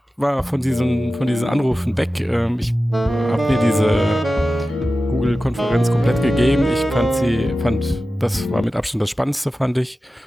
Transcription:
0.38 F2
0.68 A#3 F4 A4 D5
1.27 G3 D#4 F4 D5
1.71 F2
2.62 A#2
2.91 A2 A3
3.05 A2 A#2 A#3
3.35 D3 D4
3.49 G2 A#3 D4 A4 C5
3.93 F#2 D#3
3.97 D#4
4.22 C#3 C#4
4.37 D#2
4.68 G#3 D#4 E4 A#4
4.81 C#2
5.25 B1
5.55 G#2 G#3, muted upright bass stroke
5.70 A#1 A#2
5.75 A#3
6.00 C#3 F3 C#4 D#4 A#4
6.14 B1
6.58 C2 D#3
6.63 D#4
6.89 C3 C4
7.02 D2
7.31 F#3 C4 F4 A#4
7.46 D#2
7.90 G2
8.34 F2 G3 A#3 F4 A4

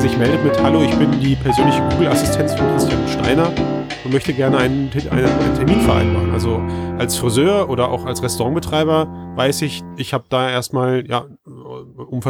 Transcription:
Already playing: G1 F3 A#3 D#4 G4 C5
0.13 ride
0.25 G#1 C5, kick, ride
0.49 C#5
0.58 F#1 E3 A#3 C#4 E4, kick, ride
0.91 A#1 E3 A#3 C4 D#4, kick, hi-hat pedal, ride
1.12 ride
1.24 C2, kick, ride
1.49 G#5
1.57 F2 D3 G3 C4 E4, kick, ride
1.62 A5
1.91 A2, kick, hi-hat pedal, ride
2.11 E5, snare, ride
2.24 G2, kick, ride
2.28 D5
2.49 E5
2.57 F2 D#3 G#3 C#4 F4, kick, ride
2.78 D3 G3 C4 E4
2.90 D2, kick, hi-hat pedal, ride
3.11 ride
3.23 C2, kick, hi-hat pedal, ride
3.45 muted upright bass stroke, ride
3.56 A1 D3 G3 C4 E4, kick, ride
3.90 hi-hat pedal, ride
4.11 ride
4.24 G1, ride
4.47 D3 G3 C4 E4
4.60 D2, kick, ride
4.99 hi-hat pedal
5.12 mid tom
5.24 D3 G3 C4 E4, snare
5.39 C2, snare
5.67 A2 F3 A#3 E4 G4, kick, crash
5.83 F1 F2 F3 A3 E4, kick, crash

